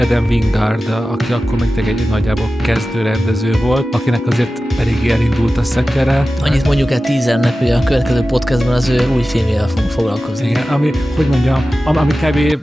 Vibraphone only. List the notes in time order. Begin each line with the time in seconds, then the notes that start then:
0.42 A#3 E4 F#4
1.02 A#3 E4 F#4
3.53 B3 C#4 E4
4.15 B3 C#4 F#4
6.65 A3 C#4 E4
7.26 A3 C#4 E4
9.77 B3 C#4 E4
10.38 B3 C#4 F#4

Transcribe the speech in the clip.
Adam Wingard, aki akkor még tényleg egy, egy nagyjából kezdő rendező volt, akinek azért eléggé elindult a szekere. Annyit mondjuk el tízernek, hogy a következő podcastban az ő új filmjével fogunk foglalkozni. Igen, ami, hogy mondjam, ami kb